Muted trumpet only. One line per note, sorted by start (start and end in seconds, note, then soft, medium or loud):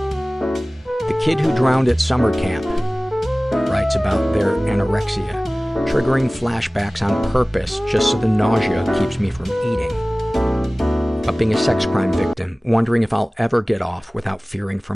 0.00 0.15 G4 medium
0.14 0.42 F#4 medium
0.87 1.04 B4 medium
1.02 1.33 A4 medium
1.31 1.45 G4 medium
1.48 1.65 F#4 medium
2.65 2.82 F4 medium
2.80 3.09 F#4 medium
3.11 3.28 A4 medium
3.26 3.54 C5 medium
3.55 3.71 D#5 medium
3.70 4.00 E5 medium
3.98 4.16 D#5 medium
4.15 4.43 C#5 medium
4.44 4.61 A#4 medium
4.59 4.87 B4 medium
4.88 5.05 A4 medium
5.04 5.32 G#4 medium
5.33 5.49 F#4 medium
5.47 6.35 E4 medium
7.70 8.17 G#4 medium
8.15 8.88 F#4 medium
9.49 9.94 B4 medium
9.93 10.66 A4 medium
11.55 12.17 E4 medium
12.15 12.33 G#4 medium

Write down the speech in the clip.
The kid who drowned at summer camp writes about their anorexia, triggering flashbacks on purpose just so the nausea keeps me from eating. But being a sex crime victim, wondering if I'll ever get off without fearing for